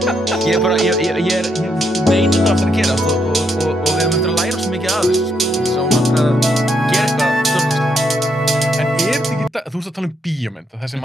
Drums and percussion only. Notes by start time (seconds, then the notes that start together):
0.01 closed hi-hat, tambourine
0.27 open hi-hat, tambourine
0.41 closed hi-hat, tambourine
0.53 closed hi-hat, tambourine
0.78 open hi-hat, tambourine
0.92 closed hi-hat, tambourine
1.04 closed hi-hat, tambourine
1.30 open hi-hat, tambourine
1.44 closed hi-hat, tambourine
1.55 closed hi-hat, tambourine
1.81 open hi-hat, tambourine
1.95 closed hi-hat, tambourine
2.07 closed hi-hat, tambourine
2.32 open hi-hat, tambourine
2.46 closed hi-hat, tambourine
2.58 closed hi-hat, tambourine
2.84 open hi-hat, tambourine
2.98 closed hi-hat, tambourine
3.09 closed hi-hat, tambourine
3.35 open hi-hat, tambourine
3.49 closed hi-hat, tambourine
3.60 closed hi-hat, tambourine
3.86 open hi-hat, tambourine
4.00 closed hi-hat, tambourine
4.12 closed hi-hat, tambourine
4.37 open hi-hat, tambourine
4.51 closed hi-hat, tambourine
4.63 closed hi-hat, tambourine
4.89 open hi-hat, tambourine
5.03 closed hi-hat, tambourine
5.14 closed hi-hat, tambourine
5.40 open hi-hat, tambourine
5.54 closed hi-hat, tambourine
5.66 closed hi-hat, tambourine
5.91 open hi-hat, tambourine
6.05 closed hi-hat, tambourine
6.17 closed hi-hat, tambourine
6.42 open hi-hat, tambourine
6.56 closed hi-hat, tambourine
6.68 closed hi-hat, tambourine
6.94 open hi-hat, tambourine
7.08 closed hi-hat, tambourine
7.19 closed hi-hat, tambourine
7.45 open hi-hat, tambourine
7.59 closed hi-hat, tambourine
7.71 closed hi-hat, tambourine
7.96 open hi-hat, tambourine
8.10 closed hi-hat, tambourine
8.22 closed hi-hat, tambourine
8.48 open hi-hat, tambourine
8.62 closed hi-hat, tambourine
8.73 closed hi-hat, tambourine
8.99 open hi-hat, tambourine
9.13 closed hi-hat, tambourine
9.25 closed hi-hat, tambourine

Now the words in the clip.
ég bara, ég, ég, ég, er, ég, veit þetta aftur að gerast og, og, og, og við höfum eftir að læra svo mikið af þessu, sko. Hún eftir að gera eitthvað stórkostlegt, sko. En er þetta ekki, þú veist að tala um bíómynd, að þessi Mhm.